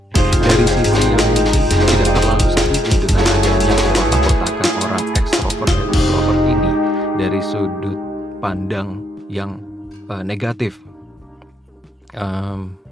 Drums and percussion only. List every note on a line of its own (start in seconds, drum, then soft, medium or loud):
0.15 kick loud
0.15 closed hi-hat medium
0.24 closed hi-hat soft
0.33 kick loud
0.33 closed hi-hat medium
0.33 closed hi-hat loud
0.33 cabasa medium
0.42 snare soft
0.49 snare loud
0.49 closed hi-hat medium
0.59 closed hi-hat soft
0.59 cabasa soft
0.66 snare soft
0.66 closed hi-hat medium
0.66 cabasa medium
0.77 closed hi-hat soft
0.84 closed hi-hat medium
0.93 snare medium
0.93 cabasa soft
1.01 closed hi-hat medium
1.01 cabasa medium
1.18 snare loud
1.18 closed hi-hat medium
1.36 closed hi-hat loud
1.36 closed hi-hat medium
1.36 cabasa medium
1.45 snare medium
1.53 kick loud
1.53 closed hi-hat medium
1.53 open hi-hat medium
1.71 snare soft
1.71 closed hi-hat loud
1.71 closed hi-hat medium
1.71 cabasa medium
1.79 snare soft
1.87 snare loud
1.87 closed hi-hat medium
1.97 cabasa soft
2.05 closed hi-hat medium
2.05 closed hi-hat loud
2.05 cabasa medium
2.14 snare medium
2.22 closed hi-hat medium
2.31 cabasa soft
2.39 kick loud
2.39 closed hi-hat medium
2.39 closed hi-hat loud
2.39 cabasa medium
2.57 snare loud
2.57 closed hi-hat medium
2.66 kick medium
2.74 closed hi-hat medium
2.74 closed hi-hat loud
2.74 cabasa medium
2.84 snare soft
2.90 kick loud
2.90 closed hi-hat medium
3.00 closed hi-hat soft
3.08 kick loud
3.08 closed hi-hat medium
3.08 cabasa medium
3.17 snare soft
3.25 snare loud
3.25 closed hi-hat medium
3.35 cabasa soft
3.43 snare soft
3.43 closed hi-hat medium
3.43 cabasa medium
3.53 closed hi-hat soft
3.60 closed hi-hat medium
3.69 snare medium
3.69 cabasa soft
3.78 snare loud
3.78 closed hi-hat medium
3.78 cabasa medium
3.87 closed hi-hat soft
3.95 snare loud
3.95 snare soft
3.95 closed hi-hat medium
4.04 closed hi-hat soft
4.12 closed hi-hat medium
4.12 cabasa medium
4.22 snare soft
4.29 kick loud
4.29 closed hi-hat medium
4.47 closed hi-hat medium
4.47 cabasa medium
4.64 snare loud
4.64 closed hi-hat medium
4.73 cabasa soft
4.81 closed hi-hat medium
4.81 cabasa medium
4.98 closed hi-hat medium
5.07 cabasa soft
5.15 kick loud
5.15 closed hi-hat medium
5.15 cabasa medium
5.33 snare loud
5.33 closed hi-hat medium
5.42 kick medium
5.42 cabasa soft
5.50 closed hi-hat medium
5.50 cabasa medium
5.67 kick loud
5.67 snare medium
5.93 kick loud
5.93 crash medium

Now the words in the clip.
dari sisi yang mungkin tidak terlalu setuju dengan adanya pengkotak-kotakan orang ekstrovert dan introvert ini dari sudut pandang yang uh, negatif. Um,